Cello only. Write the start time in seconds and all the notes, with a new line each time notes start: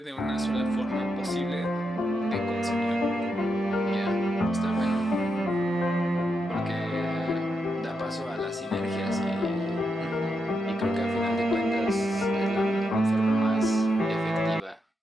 0.17 A3
0.91 G3
1.28 F3
1.97 A3
2.31 A#3
3.35 G3
4.40 A3
5.12 G3
5.47 F3
6.53 E3
8.73 G3
9.44 F3
9.80 E3
10.50 G3
10.83 A#3
11.88 G3
12.93 A3
14.00 E3